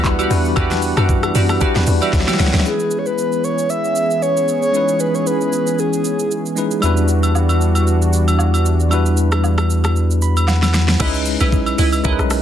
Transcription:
Already playing: D2 E3 G3 B3 D4 E4 F#4 B4 F#5
0.04 kick, clap, shaker
0.19 F#4 G4 D5, high agogo, shaker
0.30 E2 G3 D4 E4 F#4 B4, open hi-hat, shaker
0.45 shaker
0.56 E2 D4 E4 F#4 G4 B4 D5, kick, high agogo, shaker
0.71 snare, shaker
0.82 open hi-hat, shaker
0.97 F#2 F#4 G4 D5, cross-stick, high agogo, shaker
1.09 kick, shaker
1.23 cross-stick, high agogo, shaker
1.35 F#2 F#4 G4 D5, open hi-hat, shaker
1.49 cross-stick, high agogo, shaker
1.60 G3 D4 E4 F#4 G4 B4 D5, kick, shaker
1.75 E2, snare, shaker
1.87 E2, open hi-hat, shaker
2.01 F#4 G4 B4 D5 E5, high agogo, shaker
2.13 D2 C#5 F#5, kick, snare, shaker
2.20 snare
2.28 F#4 G4 D5 G5, snare, high agogo, shaker
2.33 snare
2.39 C#2 C#5 F#5, snare, open hi-hat, shaker
2.46 snare
2.53 D2 B4 E5, snare, shaker
2.60 snare
2.64 E3 G#3 B3 C#4 E4 G#4, shaker
2.68 B4
2.80 shaker
2.91 shaker
2.99 C#5
3.06 B4, shaker
3.18 shaker
3.32 shaker
3.44 C#5, shaker
3.58 shaker
3.70 E5, shaker
3.84 shaker
3.96 shaker
4.10 shaker
4.22 C#5, shaker
4.37 shaker
4.48 shaker
4.62 C#5, shaker
4.72 G#3 C#4 D#4 E4, shaker
4.77 B4
4.88 shaker
5.00 B4, shaker
5.15 C#5, shaker
5.27 B4, shaker
5.41 shaker
5.53 shaker
5.67 shaker
5.79 G#4, shaker
5.93 shaker
6.05 shaker
6.19 shaker
6.31 shaker
6.46 shaker
6.56 G#3 C#4 D#4 E4 B4, shaker
6.71 shaker
6.81 E2 E3 G3 D4 E4 F#4, high agogo, shaker
6.85 B4
6.97 shaker
7.08 shaker
7.23 high agogo, shaker
7.35 low woodblock, shaker
7.49 high agogo, shaker
7.61 shaker
7.75 high agogo, shaker
7.87 shaker
8.02 shaker
8.13 shaker
8.28 high agogo, shaker
8.39 low woodblock, shaker
8.54 high agogo, shaker
8.66 shaker
8.80 shaker
8.89 G3 D4 E4 F#4, high agogo, shaker
8.94 B4
9.06 shaker
9.17 shaker
9.32 cross-stick, high agogo, shaker
9.44 low woodblock, shaker
9.58 cross-stick, high agogo, shaker
9.70 shaker
9.84 cross-stick, high agogo, shaker
9.96 shaker
10.11 shaker
10.22 B5, shaker
10.37 high agogo, shaker
10.47 F#5, snare, low woodblock, shaker
10.62 snare, high agogo, shaker
10.74 snare, shaker
10.88 snare, shaker
10.99 C#2 G#3 C#4 D#4 E4 B4 D#5, kick, crash, high agogo, shaker
11.14 shaker
11.26 open hi-hat, shaker
11.40 B1 E4 B4 D#5, high agogo, shaker
11.52 kick, shaker
11.66 high agogo, shaker
11.78 C#2 E4 B4 D#5, open hi-hat, shaker
11.93 high agogo, shaker
12.04 C#2 G#3 C#4 D#4 E4 A#4 B4 D#5, kick, shaker
12.12 B4
12.19 B1, cross-stick, shaker
12.30 cross-stick, open hi-hat, shaker

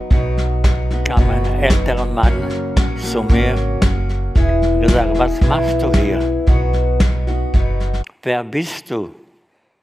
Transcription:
Already playing: F#3 B3 D#4 F#4
0.10 B1 B2 F#3 B3 D#4 F#4, kick, snare
0.37 snare
0.64 F#3 B3 D#4 F#4, kick, snare, hi-hat pedal
0.90 B3 D#4 F#4, snare
1.17 F#1 B2 F#3 B3 D#4 F#4, kick, snare
1.44 snare
1.70 F#3 B3 D#4 F#4, kick, snare, hi-hat pedal
1.97 snare
2.23 F#1 F#2 C#3 F#3 A#3 C#4 F#4, kick, snare
2.50 snare
2.77 A#1 F#3 A#3 C#4 F#4, kick, snare, hi-hat pedal
3.03 F#3 A#3 C#4 F#4, snare
3.29 G#1 F#2 C#3 F#3 A#3 C#4 F#4, kick, snare
3.56 snare
3.82 F#1 F#3 A#3 C#4 F#4, kick, snare, hi-hat pedal
4.09 snare
4.35 E1 E3 B3 E4 G#4, kick, snare
4.62 snare
4.88 E3 B3 E4 G#4, kick, snare, hi-hat pedal
5.15 B3 E4 G#4, snare
5.41 B1 E3 B3 E4 G#4, kick, snare
5.68 snare
5.94 E3 B3 E4 G#4, kick, snare, hi-hat pedal
6.20 snare
6.47 B1 B2 F#3 B3 D#4 F#4, kick, snare
6.73 snare
7.00 F#3 B3 D#4 F#4, kick, snare, hi-hat pedal
7.27 B3 D#4 F#4, snare
7.53 F#1 B2 F#3 B3 D#4 F#4, kick, snare
7.80 snare
7.94 snare

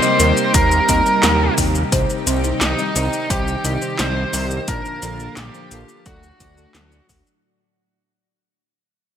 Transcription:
Already playing: C3 G3 A#3 D#4 G4 C5
0.02 G3 C4 D#4 D#5, shaker
0.20 D#2 G3 C4 D#4 A#4, closed hi-hat, shaker
0.37 shaker
0.54 D#2 G3 C4 D#4 A#4, kick, closed hi-hat, shaker
0.71 shaker
0.89 D#2 G3 C4 D#4 D#5, kick, closed hi-hat, shaker
1.06 G3 C4 D#4 A#4, shaker
1.23 D#2 G3 C4 A#4, snare, clap, closed hi-hat, shaker
1.58 D#2 C3 G3 C4 D#4 G4, kick, open hi-hat, shaker
1.75 shaker
1.92 C2 C3 D#3 G3 C4 D#4 C5, kick, closed hi-hat, shaker
2.10 shaker
2.27 C2 C3 G3 C4 D#4 C5, closed hi-hat, shaker
2.44 C3 G3 C4 D#4 C5, shaker
2.61 C2 D#4, snare, clap, closed hi-hat, shaker
2.79 C3 G3 C4 D#4 D#5, shaker
2.96 C2 C3 G3 C4 D#4 C5, closed hi-hat, shaker
3.13 shaker
3.30 C2 C3 G3 C4 D#4 G4 C5, kick, closed hi-hat, shaker
3.48 shaker
3.65 C2 C3 G3 C4 D#4 D#5, closed hi-hat, shaker
3.82 C3 G3 C4 D#4 C5, shaker
3.99 C2 C3 G3 C4 D#4 C5, snare, clap, closed hi-hat, shaker
4.33 C2 G3 C4 D#4 A#4, open hi-hat, shaker
4.51 shaker
4.68 A#1 A#2 D3 F3 A#3 D4 F4 A#4 A5, kick, closed hi-hat, shaker
4.85 shaker
5.02 A#1 A#2 F3 A#3 D4 A4, closed hi-hat, shaker
5.20 A#2 F3 A#3 D4 A4, shaker
5.37 A#1 G4, snare, clap, closed hi-hat, shaker
5.54 A#2 F3 A#3 D4 C5, shaker
5.71 A#1 F3 A#3 D4 A4, closed hi-hat, shaker
5.89 shaker
6.06 D2 A2 F#3 A3 D4 F#4 A4, kick, closed hi-hat, shaker
6.23 shaker
6.40 D2 F#3 A3 D4 D5, kick, closed hi-hat, shaker
6.57 F#3 A3 D4 A4, shaker
6.75 D2 F#3 A3 D4 A4, snare, clap, closed hi-hat, shaker
6.92 shaker
7.09 D2 F#3 A3 D4 F#4, kick, open hi-hat, shaker
7.27 shaker

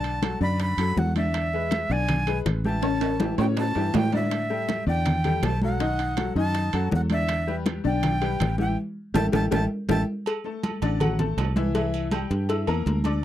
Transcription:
Already playing: B1 D3 D4 D5 A5
0.04 high bongo, high conga, high timbale
0.22 F#3 F#4 A4, high bongo, high conga, high timbale
0.41 F#2 D3 D4 D5 B5, high bongo, high conga
0.60 B5, high bongo, high conga, high timbale
0.77 F#2 F#3 F#4 A4, high bongo, high conga, high timbale
0.97 E2 F#5, high bongo, low bongo, high conga
1.16 D3 D4 D5 E5, high conga, high timbale
1.34 high bongo, high conga, high timbale
1.53 G#3 G#4 B4, high bongo, high conga
1.71 high bongo, high conga, high timbale
1.90 B1 D3 D4 D5 G#5, high bongo
2.08 high bongo, high conga, low conga, high timbale
2.27 G#3 G#4 B4, high bongo, high conga, high timbale
2.46 A1, high bongo, low bongo, high timbale
2.64 E3 E4 G4 A5, high conga
2.82 C#3 C#4 C#5, high bongo, high timbale
3.01 high bongo, high conga, high timbale
3.20 E3 E4 G4, high bongo, high conga, low timbale
3.38 A2 C#3 C#4 C#5 G5, high bongo, low timbale
3.57 A5, high bongo, high conga, low timbale
3.75 G2 E3 E4 G4, high bongo, high conga, low timbale
3.94 A2 G5, high bongo, low bongo, high conga, low timbale
4.12 D3 D4 D5 E5, high conga, low timbale
4.31 high bongo, high conga, high timbale
4.50 G3 G4 A4, high bongo, high conga
4.69 high bongo, high conga, high timbale
4.86 E2 D3 D4 D5 G5, high bongo
5.06 high bongo, high conga, low conga, high timbale
5.24 G3 G4 A4, high bongo, high conga, low conga, high timbale
5.42 B1 A5, high bongo, low bongo, high conga, high timbale, low timbale
5.62 F#3 F#4 A4 F#5, high conga
5.80 D#3 D#4 D#5, high bongo, high timbale
5.99 high bongo, high conga, high timbale
6.17 F#3 F#4 A4, high bongo, high conga, high timbale
6.35 F#2 D#3 D#4 D#5 A5, high bongo, high conga
6.54 high bongo, high conga, high timbale
6.73 F#2 F#3 F#4 A4, high bongo, high conga, high timbale
6.91 E2 F#5, high bongo, low bongo, high conga
7.10 D3 D4 D5 E5, high conga, high timbale
7.29 high bongo, high conga, high timbale
7.47 G3 G4 B4, high bongo, high conga
7.66 high bongo, high conga, high timbale
7.84 B1 D3 D4 D5 G5, high bongo
8.03 high bongo, high conga, low conga, high timbale
8.21 G3 G4 B4, high bongo, high conga, high timbale
8.40 A1, high bongo, low bongo, high conga, high timbale
8.58 E3 E4 G4 G5, high conga
9.14 A1 E4 G4 A4 A5, low bongo, high conga, high timbale
9.32 A1 E4 G4 A4 A5, low bongo, high conga, high timbale
9.51 A1 E4 G4 A4 A5, low bongo, high conga, high timbale
9.88 A1 E4 G4 A4 A5, low bongo, high conga, high timbale
10.26 cowbell, high conga, low agogo
10.44 A3 A4 A5, high conga
10.63 cowbell, high conga, low agogo
10.82 A1 D3 D4 D5, cowbell, low agogo
11.00 F#3 F#4 F#5, cowbell, high conga, low conga, low agogo
11.19 A3 A4 A5, cowbell, high conga, low conga
11.37 C2, cowbell, high conga, low timbale, low agogo
11.56 E3 E4 E5, cowbell, high conga
11.75 E3 E4 E5, cowbell, high conga, low agogo
11.93 high conga, low agogo
12.11 G3 G4 G5, cowbell, high conga, low agogo
12.30 G2, cowbell, high conga
12.49 E4 E5 E6, cowbell, high conga, low agogo
12.67 E2 A#3 A#4 A#5, high conga, low agogo
12.86 D2, cowbell, high conga
13.04 D4 D5 D6, cowbell, high conga, low agogo

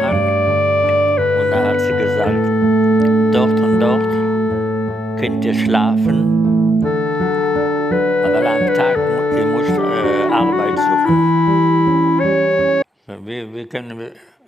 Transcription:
Already playing: F#3
0.08 G2 D5
0.47 D3
0.83 D4
1.18 D3 B4
1.54 B3
1.90 D3
2.25 A2 A4
2.62 A3
2.99 D4
3.35 A3
3.72 F#3
4.11 A3
4.50 A2
4.88 A3
5.26 C#4
5.66 A3
6.05 E3
6.44 A3
6.82 D3 A4
7.20 F#3
7.55 D4
7.90 F#3 B4
8.25 D4
8.42 C#5
8.60 F#3
8.68 B4
8.96 D3 A4
9.31 D4
9.68 F#3
9.78 G4
10.03 D4 F#4
10.30 E4
10.40 F#3
10.53 F#4
10.73 D4
10.77 D4
11.05 E3 E4
11.47 G3
11.87 C#4
12.20 G3 C#5
12.59 C#4

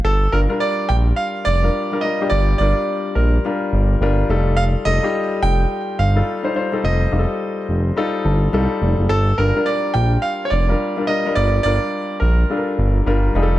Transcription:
0.05 G1 A4
0.32 G1 G3 D4 F4 A#4
0.49 G3 D4 F4 A#4
0.60 D5
0.89 A#1 G5
1.16 F5
1.45 F1 D5
1.63 G3 D4 F4 A#4
1.92 G3 D4 F4 A#4
2.01 G3 D4 F4 A#4 D#5
2.21 G3 D4 F4 G4
2.30 G1 D5
2.58 G1 G3 D4 F4 A#4 D5
3.15 A#1 A#4
3.45 G3 D4 F4 A#4
3.73 G1
4.01 G1 G3 D4 F4 A#4
4.29 F1 G3 D#4 F4 A4
4.57 F5
4.85 F1 G3 D#4 F4 A4 D#5
5.03 G3 D#4 F4 G4
5.43 F1 G5
5.99 G1 F5
6.15 G3 D#4 F4 A4
6.43 G3 D#4 F4 C5
6.55 G3 D#4 F4 C5
6.72 G3 D#4 F4 A4
6.84 F1 D#5
7.12 F1 G3 D#4 F4 G4
7.19 A4
7.69 F1
7.96 G3 D#4 F4 A4
8.25 G1 A5
8.53 C2 G3 D#4 F4 A4 F5
8.82 F1 D5
8.99 F#1
9.09 G1 A4
9.38 G1 G3 D4 F4 A#4
9.55 G3 D4 F4 A#4
9.66 D5
9.94 A#1 G5
10.22 F5
10.45 C#5
10.50 F1 D5
10.68 G3 D4 F4 A#4
10.97 G3 D4 F4 A#4
11.07 G3 D4 F4 A#4 D#5
11.26 G3 D4 F4 A#4
11.35 G1 D5
11.63 G1 G3 D4 F4 A#4 D5
12.20 A#1 A#4
12.50 G3 D4 F4 A4
12.57 A#4
12.79 G1
13.06 G1 G3 D4 F4 A#4
13.35 F1 G3 D#4 F4 G#4
13.43 A4

